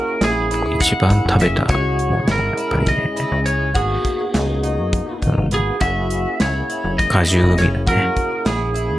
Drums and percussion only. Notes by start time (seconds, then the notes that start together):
0.21 snare, closed hi-hat
0.51 closed hi-hat
0.80 kick, closed hi-hat
1.10 kick, closed hi-hat
1.40 closed hi-hat
1.69 kick, closed hi-hat
1.99 closed hi-hat
2.28 snare, closed hi-hat
2.57 closed hi-hat
2.86 kick, snare, closed hi-hat
3.17 closed hi-hat
3.46 closed hi-hat
3.75 kick, closed hi-hat
4.05 kick, closed hi-hat
4.34 snare, closed hi-hat
4.63 closed hi-hat
4.93 kick, closed hi-hat
5.22 kick, closed hi-hat
5.51 closed hi-hat
5.81 kick, closed hi-hat
6.10 closed hi-hat
6.40 snare, closed hi-hat
6.70 closed hi-hat
6.99 kick, snare, closed hi-hat
7.28 closed hi-hat
7.58 snare, closed hi-hat
7.87 kick, closed hi-hat
8.16 kick, closed hi-hat
8.46 snare, closed hi-hat
8.76 closed hi-hat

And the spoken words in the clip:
一番食べたものはやっぱりね、うん、果汁グミだね。